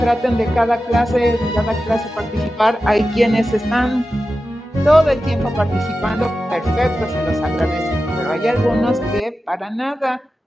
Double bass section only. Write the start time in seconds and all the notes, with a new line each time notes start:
0.30 D#2
0.45 D#2
0.93 D#2
1.08 D#2
1.24 D#2
1.41 D#2
1.56 D#2
1.72 D#2
1.88 D#2
2.20 D#2
2.35 D#2
2.82 C#2
2.98 C#2
3.14 C#2
3.30 C#2
3.46 C#2
3.63 C#2
3.79 C#2
4.12 C#2
4.28 C#2
4.75 F#1
4.91 F#1
5.07 F#1
5.23 F#1
5.39 F#1
5.55 F#1
5.70 F#1
6.03 F#1
6.19 F#1
6.66 D#2
6.82 D#2
6.98 D#2
7.13 D#2
7.29 D#2
7.44 D#2
7.61 D#2
7.91 D#2
8.07 D#2
8.55 G#1
8.71 G#1
8.86 G#1
9.03 G#1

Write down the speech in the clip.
Traten de cada clase, cada clase participar. Hay quienes están todo el tiempo participando. Perfecto, se los agradezco. Pero hay algunos que para nada.